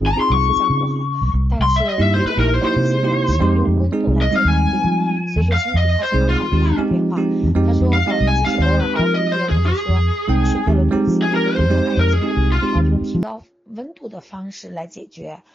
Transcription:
Already playing: fingered electric bass G#1
0.06 lead electric guitar A#5
0.16 tine electric piano C4 D#4 F4 G#4
0.21 lead electric guitar C6
0.30 fingered electric bass C2, lead electric guitar C#6
0.56 muted fingered electric bass stroke
0.70 fingered electric bass C#3
1.22 fingered electric bass C#2
1.34 fingered electric bass C2
1.59 fingered electric bass C2, lead electric guitar C6
1.76 lead electric guitar E5
1.89 lead electric guitar D#5
1.98 fingered electric bass G2, tine electric piano A#3 D#4 E4 G4, lead electric guitar E5
2.14 lead electric guitar C5
2.25 lead electric guitar B4, muted fingered electric bass stroke
2.36 fingered electric bass A#1, tine electric piano A#3 D#4 E4 G4, lead electric guitar A#4
2.54 lead electric guitar C5
2.62 tine electric piano A#3 D#4 E4 G4, lead electric guitar C5
2.76 fingered electric bass C3
3.03 tine electric piano A#3 D#4 E4 G4
3.28 fingered electric bass D#2
3.40 fingered electric bass F2, tine electric piano G#3 C4 D#4 G4
3.67 fingered electric bass F2
3.92 tine electric piano G#3 C4 D#4 G#4
4.07 fingered electric bass C2
4.22 lead electric guitar D#5
4.31 tine electric piano G3 G#3 C4 D#4
4.36 lead electric guitar F5
4.45 fingered electric bass D#2, lead electric guitar G#5
4.71 muted fingered electric bass stroke
4.84 fingered electric bass F3
5.36 fingered electric bass F2
5.52 lead electric guitar F5
5.74 fingered electric bass F2, lead electric guitar D#5
6.03 lead electric guitar C5
6.12 fingered electric bass C2, tine electric piano G#3 C4 D#4 G#4
6.29 lead electric guitar F4
6.51 fingered electric bass D#2, tine electric piano G#3 C4 D#4 G4
6.77 tine electric piano G#3 C4 D#4 G4, muted fingered electric bass stroke
6.91 fingered electric bass F3
7.17 tine electric piano G#3 C4 D#4 G4
7.43 fingered electric bass F2
7.55 fingered electric bass F2, tine electric piano G#3 C4 D#4 G4
7.81 fingered electric bass F2
7.93 lead electric guitar F5
8.06 tine electric piano G#3 C4 D#4 G4, lead electric guitar D#5
8.20 fingered electric bass C2
8.27 lead electric guitar G#5
8.45 tine electric piano G#3 C4 D#4 G4, lead electric guitar F5
8.59 fingered electric bass D#2, lead electric guitar C5
8.80 lead electric guitar B4
8.85 muted fingered electric bass stroke
8.96 fingered electric bass F3, lead electric guitar A#4
9.14 lead electric guitar D#5
9.32 lead electric guitar C5
9.49 fingered electric bass F2, lead electric guitar G#4
9.66 lead electric guitar G#4
9.89 fingered electric bass F2
10.28 fingered electric bass C2, tine electric piano G#3 C4 D#4 G5
10.55 muted fingered electric bass stroke
10.67 fingered electric bass D#2, tine electric piano G#3 C4 D#4 G4
10.91 tine electric piano G#3 C4 D#4 G4, muted fingered electric bass stroke
11.07 fingered electric bass F3
11.22 lead electric guitar G#4
11.31 tine electric piano G#3 C4 D#4 G4
11.35 lead electric guitar A#4
11.48 lead electric guitar C5
11.59 fingered electric bass F2
11.69 tine electric piano G#3 C4 D#4 G4
11.97 fingered electric bass F2, lead electric guitar A#4
12.13 lead electric guitar G#4
12.22 tine electric piano G#3 C4 D#4 G4
12.37 fingered electric bass C2
12.52 lead electric guitar F4
12.62 tine electric piano G#3 C4 D#4 G4
12.75 fingered electric bass D#2
13.01 muted fingered electric bass stroke
13.15 fingered electric bass F3

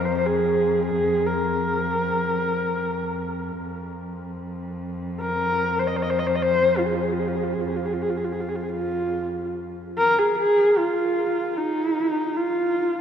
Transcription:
Already playing: cello F2
0.05 horsehead fiddle C5
0.17 horsehead fiddle C5
0.27 horsehead fiddle G#4
0.86 horsehead fiddle G#4
1.26 horsehead fiddle A#4
3.61 cello F2
5.21 horsehead fiddle A#4
5.79 horsehead fiddle C5
5.87 horsehead fiddle D#5
5.96 horsehead fiddle C5
6.03 horsehead fiddle D#5
6.10 horsehead fiddle C5
6.20 horsehead fiddle D#5
6.27 horsehead fiddle C5
6.36 horsehead fiddle D#5
6.42 horsehead fiddle C5
6.79 horsehead fiddle F4
6.86 horsehead fiddle G#4
6.95 horsehead fiddle F4
7.02 horsehead fiddle G#4
7.12 horsehead fiddle F4
7.20 horsehead fiddle G#4
7.28 horsehead fiddle F4
7.35 horsehead fiddle G#4
7.43 horsehead fiddle F4
7.53 horsehead fiddle G#4
7.61 horsehead fiddle F4
7.68 horsehead fiddle G#4
7.77 horsehead fiddle F4
7.86 horsehead fiddle G#4
7.93 horsehead fiddle F4
8.02 horsehead fiddle G#4
8.10 horsehead fiddle F4
8.17 horsehead fiddle G#4
8.25 horsehead fiddle F4
8.32 horsehead fiddle G#4
8.40 horsehead fiddle F4
8.49 horsehead fiddle G#4
8.56 horsehead fiddle F4
8.63 horsehead fiddle G#4
8.70 horsehead fiddle F4
9.98 horsehead fiddle A#4
10.19 horsehead fiddle G#4
10.38 horsehead fiddle G#4
10.78 horsehead fiddle F4
11.57 horsehead fiddle D#4
12.37 horsehead fiddle F4

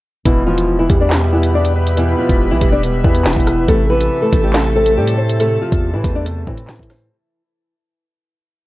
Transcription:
0.25 808-style bass E1, felt piano B2, nylon-string guitar E3 E4, ambient pad G4 B4 E5 B5, kick, closed hi-hat
0.47 felt piano E3, nylon-string guitar F3 F4
0.58 closed hi-hat
0.79 nylon-string guitar E3 E4
0.90 808-style bass E2, felt piano G3, kick, closed hi-hat
1.01 nylon-string guitar D4 D5
1.11 felt piano B2, snare, clap, closed hi-hat
1.32 nylon-string guitar E3 E4, felt piano B3
1.43 closed hi-hat
1.54 nylon-string guitar D4 D5
1.64 closed hi-hat
1.75 felt piano B4
1.87 closed hi-hat
1.97 felt piano B2, nylon-string guitar E3 E4, closed hi-hat
2.18 nylon-string guitar F3 F4
2.29 808-style bass E1, kick, closed hi-hat
2.51 808-style bass B1, nylon-string guitar E3 E4
2.61 808-style bass E1, felt piano G3, kick, closed hi-hat
2.72 nylon-string guitar D4 D5
2.83 felt piano B2, closed hi-hat
3.04 808-style bass E2, nylon-string guitar E3 E4, felt piano B3, kick
3.15 closed hi-hat
3.25 808-style bass E1, snare, clap, closed hi-hat
3.33 808-style bass E1, kick, closed hi-hat
3.40 closed hi-hat
3.47 felt piano B4, cross-stick, closed hi-hat
3.68 808-style bass A1, felt piano C3, nylon-string guitar A3 A4, ambient pad A4 A5, kick, closed hi-hat
3.90 felt piano E3, nylon-string guitar B3 B4
4.01 closed hi-hat
4.22 nylon-string guitar A3 A4
4.33 808-style bass A1, felt piano A3, kick, closed hi-hat
4.43 nylon-string guitar G3 G4
4.54 felt piano C3, snare, clap, closed hi-hat
4.75 nylon-string guitar A3 A4, felt piano C4
4.86 closed hi-hat
4.97 808-style bass A2, nylon-string guitar G3 G4
5.07 closed hi-hat
5.18 felt piano C5
5.29 closed hi-hat
5.40 felt piano C3, nylon-string guitar A3 A4, closed hi-hat
5.61 nylon-string guitar F3 F4
5.72 808-style bass E2, kick, closed hi-hat
5.93 808-style bass A2, nylon-string guitar E3 E4
6.04 808-style bass E2, felt piano A3, kick, closed hi-hat
6.15 nylon-string guitar D4 D5
6.26 felt piano C3, closed hi-hat
6.47 808-style bass A2, nylon-string guitar E3 E4, felt piano C4, kick
6.57 closed hi-hat
6.68 808-style bass A2, snare, clap, closed hi-hat
6.76 808-style bass A2, kick, closed hi-hat
6.83 closed hi-hat
6.90 felt piano C5, cross-stick, snare, open hi-hat

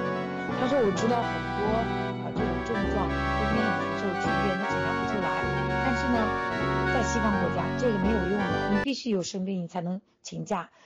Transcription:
Already playing: upright piano F#1 F#2 D3 B3 C#4 F#4, upright bass F#1, string section C#4 B4, bandoneon C#5
0.04 bandoneon F#4 D5
0.15 bandoneon E5
0.38 bandoneon F#5
0.48 upright piano B1 B2 D3 B3 C#4 F#4, upright bass B1, string section C#4 D4 B4, bandoneon F#4 D5
0.78 upright piano G#1, upright bass G#1
0.84 upright piano A1, upright bass A1
0.89 upright piano A#1, upright bass A#1
0.93 upright piano B1 B2 E3 G3 B3, upright bass B1, string section G3 E4 F#5, bandoneon E4 G4 C#5
0.97 upright piano F#5
1.21 bandoneon E4 G4 B4
1.64 upright bass B1, upright piano B1 B2 E3 G3 B3 F#5, string section G3 E4 F#5
2.35 upright piano B1 B2 E3 G3 B3 F#4, upright bass B1, string section G3 E4 F#4, bandoneon E4 G4 C#5
2.65 upright piano A#1, upright bass A#1
2.71 upright bass B1, upright piano B1, bandoneon G4 D5
2.77 upright bass C2, upright piano C2
2.82 upright bass C#2, upright piano C#2 C#3 E3 G3 C#4 G4, string section G3 C#4 E4
3.08 bandoneon G4 C#5 E5
3.51 upright piano G1 G2 E3 G3 C#4, upright bass G1, string section G3 C#4 E4
3.55 upright piano G4, bandoneon F#5
3.79 bandoneon G4 D5
3.91 bandoneon E5
4.14 bandoneon F#5
4.24 upright bass C#2, upright piano C#2 C#3 E3 G3 C#4 G4, string section G3 C#4 E4, bandoneon C#5 E5 G5
4.62 bandoneon A#4 C#5 F#5
4.69 upright bass F#1, upright piano F#2 C#3 F#3 A#3, string section A#3 C#4 F#4
4.73 upright piano F#4
5.09 bandoneon E5
5.20 bandoneon A#4 C#5 F#5
5.41 upright bass C#2, upright piano C#2 C#3 F#3 A#3 F#4, string section A#3 C#4 F#4
5.56 bandoneon G5
5.68 bandoneon A#4 C#5 F#5
6.12 upright bass F#1, upright piano F#2 C#3 F#3 A#3 F#4, string section A#3 C#4 F#4, bandoneon F#4 A#4 D5
6.42 upright piano A#1, upright bass A#1
6.49 upright piano B1, upright bass B1, bandoneon A#4 C#5 E5
6.54 upright piano C2 C#3, upright bass C2
6.59 upright piano C#2 F#3 A#3 F#4, upright bass C#2, string section A#3 C#4 F#4
6.86 bandoneon A#4 C#5 F#5
7.29 upright bass F#1, upright piano F#2 C#3 F#3 A#3, string section A#3 C#4 F#4, bandoneon G5
7.33 upright piano F#4
7.56 bandoneon A#4 C#5 E5
8.02 upright bass C#2, upright piano C#2 C#3 F#3 A#3 F#4, string section A#3 C#4 F#4, bandoneon A#4 C#5 F#5
8.32 upright bass E1, upright piano E2
8.37 upright bass F1, upright piano F2, bandoneon B4 D5 G5
8.43 upright bass F#1, upright piano F#2 D3
8.49 upright bass G1, upright piano G1 G2 G3 B3 G4, string section B3 D4 G4
8.74 bandoneon D5 A5

